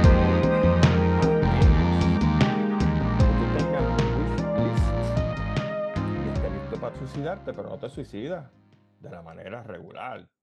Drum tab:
HH |x-x-x-x-x-xxx-x-|x-x-x-x-x-xxx-x-|x-x-x-x-x-xxx-x-|
SD |----o-------o---|----o-------o---|----o-------o---|
CG |o-ooo-ooo-ooo-oo|o-ooo-ooo-ooo-oo|o-ooo-ooo-ooo-oo|
BD |o-------o-------|o-------o-o-----|o-------o-----o-|